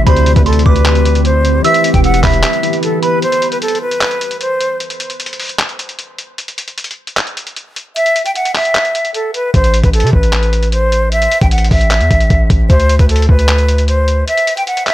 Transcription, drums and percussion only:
0.07 kick, closed hi-hat
0.16 closed hi-hat
0.26 closed hi-hat
0.36 kick, closed hi-hat
0.46 closed hi-hat
0.53 closed hi-hat
0.59 closed hi-hat
0.66 kick
0.76 closed hi-hat
0.85 clap, closed hi-hat
0.95 closed hi-hat
1.05 closed hi-hat
1.15 closed hi-hat
1.25 closed hi-hat
1.45 closed hi-hat
1.64 closed hi-hat
1.74 closed hi-hat
1.84 closed hi-hat
1.94 kick, closed hi-hat
2.04 closed hi-hat
2.14 closed hi-hat
2.24 kick, clap, open hi-hat
2.34 closed hi-hat
2.43 clap, closed hi-hat
2.53 closed hi-hat
2.63 closed hi-hat
2.73 closed hi-hat
2.83 closed hi-hat
3.03 closed hi-hat
3.22 closed hi-hat
3.32 closed hi-hat
3.42 closed hi-hat
3.52 closed hi-hat
3.62 closed hi-hat
3.68 closed hi-hat
3.75 closed hi-hat
3.91 closed hi-hat
4.01 clap, closed hi-hat
4.11 closed hi-hat
4.21 closed hi-hat
4.31 closed hi-hat
4.41 closed hi-hat
4.61 closed hi-hat
4.80 closed hi-hat
4.90 closed hi-hat
5.00 closed hi-hat
5.10 closed hi-hat
5.20 closed hi-hat
5.26 closed hi-hat
5.33 closed hi-hat
5.40 open hi-hat
5.49 closed hi-hat
5.59 clap, closed hi-hat
5.69 closed hi-hat
5.79 closed hi-hat
5.89 closed hi-hat
5.99 closed hi-hat
6.18 closed hi-hat
6.38 closed hi-hat
6.48 closed hi-hat
6.58 closed hi-hat
6.68 closed hi-hat
6.78 closed hi-hat
6.84 closed hi-hat
6.91 closed hi-hat
7.07 closed hi-hat
7.17 clap, closed hi-hat
7.27 closed hi-hat
7.37 closed hi-hat
7.47 closed hi-hat
7.56 closed hi-hat
7.76 closed hi-hat
7.96 closed hi-hat
8.06 closed hi-hat
8.16 closed hi-hat
8.26 closed hi-hat
8.36 closed hi-hat
8.45 closed hi-hat
8.55 clap, open hi-hat
8.65 closed hi-hat
8.75 clap, closed hi-hat
8.85 closed hi-hat
8.95 closed hi-hat
9.05 closed hi-hat
9.14 closed hi-hat
9.34 closed hi-hat
9.54 kick, closed hi-hat
9.64 closed hi-hat
9.74 closed hi-hat
9.84 kick, closed hi-hat
9.93 closed hi-hat
10.00 closed hi-hat
10.07 closed hi-hat
10.13 kick
10.23 closed hi-hat
10.33 clap, closed hi-hat
10.43 closed hi-hat
10.53 closed hi-hat
10.63 closed hi-hat
10.72 closed hi-hat
10.92 closed hi-hat
11.12 closed hi-hat
11.22 closed hi-hat
11.32 closed hi-hat
11.41 kick, closed hi-hat
11.51 closed hi-hat
11.58 closed hi-hat
11.64 closed hi-hat
11.71 kick, open hi-hat
11.81 closed hi-hat
11.91 clap, closed hi-hat
12.01 closed hi-hat
12.11 kick, closed hi-hat
12.20 closed hi-hat
12.30 kick, closed hi-hat
12.50 kick, closed hi-hat
12.70 kick, closed hi-hat
12.80 closed hi-hat
12.89 closed hi-hat
12.99 kick, closed hi-hat
13.09 closed hi-hat
13.16 closed hi-hat
13.22 closed hi-hat
13.29 kick
13.39 closed hi-hat
13.49 clap, closed hi-hat
13.58 closed hi-hat
13.69 closed hi-hat
13.78 closed hi-hat
13.88 closed hi-hat
14.08 closed hi-hat
14.28 closed hi-hat
14.37 closed hi-hat
14.47 closed hi-hat
14.57 closed hi-hat
14.67 closed hi-hat
14.77 closed hi-hat
14.87 clap, open hi-hat

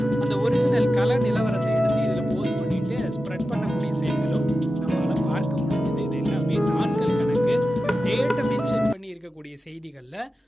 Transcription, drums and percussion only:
0.12 high conga, shaker
0.26 shaker
0.39 shaker
0.52 low conga, shaker
0.67 shaker
0.80 high conga, shaker
0.95 shaker
1.07 shaker
1.21 high conga, shaker
1.34 low conga, shaker
1.49 high conga, shaker
1.62 shaker
1.75 shaker
1.89 high conga, shaker
2.04 shaker
2.17 high conga, shaker
2.30 high conga, shaker
2.44 shaker
2.57 shaker
2.70 low conga, shaker
2.85 shaker
2.98 high conga, shaker
3.12 shaker
3.25 shaker
3.40 high conga, shaker
3.52 low conga, shaker
3.67 high conga, shaker
3.80 shaker
3.94 shaker
4.07 high conga, shaker
4.22 shaker
4.35 high conga, shaker
4.49 high conga, shaker
4.62 shaker
4.75 shaker
4.89 low conga, shaker
5.03 shaker
5.16 high conga, shaker
5.30 shaker
5.43 shaker
5.58 high conga, shaker
5.70 low conga, shaker
5.85 high conga, shaker
5.98 shaker
6.12 shaker
6.25 high conga, shaker
6.40 shaker
6.53 high conga, shaker
6.67 high conga, shaker
6.80 low conga, shaker
6.94 shaker
7.07 low conga, shaker
7.21 shaker
7.34 high conga, shaker
7.49 shaker
7.62 shaker
7.76 high conga, shaker
7.89 cross-stick, low conga, shaker
8.03 high conga, shaker
8.16 shaker
8.30 cross-stick, shaker
8.43 high conga, shaker
8.58 shaker
8.71 high conga, shaker
8.85 high conga, shaker

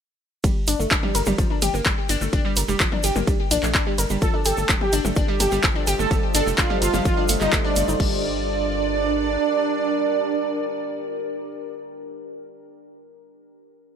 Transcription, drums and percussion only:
0.44 kick, ride, shaker
0.67 open hi-hat, ride, shaker
0.80 shaker
0.91 kick, clap, ride, shaker
1.03 mid tom
1.15 open hi-hat, ride, shaker
1.26 mid tom, shaker
1.38 kick, ride, shaker
1.62 open hi-hat, mid tom, ride, shaker
1.74 shaker
1.85 kick, clap, ride, shaker
2.09 open hi-hat, ride, shaker
2.22 shaker
2.33 kick, ride, shaker
2.56 open hi-hat, ride, shaker
2.68 shaker
2.80 kick, clap, ride, shaker
2.92 mid tom
3.03 open hi-hat, ride, shaker
3.16 mid tom, shaker
3.27 kick, ride, shaker
3.51 open hi-hat, ride, shaker
3.63 clap, shaker
3.75 kick, clap, ride, shaker
3.98 open hi-hat, ride, shaker
4.10 shaker
4.22 kick, ride, shaker
4.45 open hi-hat, ride, shaker
4.57 shaker
4.69 kick, clap, ride, shaker
4.81 mid tom
4.93 open hi-hat, ride, shaker
5.05 mid tom, shaker
5.16 kick, ride, shaker
5.40 open hi-hat, mid tom, ride, shaker
5.52 shaker
5.63 kick, clap, ride, shaker
5.87 open hi-hat, ride, shaker
6.00 shaker
6.11 kick, ride, shaker
6.35 open hi-hat, ride, shaker
6.47 shaker
6.58 kick, clap, ride, shaker
6.70 mid tom
6.82 open hi-hat, ride, shaker
6.94 mid tom, shaker
7.05 kick, ride, shaker
7.29 open hi-hat, ride, shaker
7.41 clap, shaker
7.53 kick, clap, ride, shaker
7.76 open hi-hat, ride, shaker
7.89 shaker
8.00 kick, crash

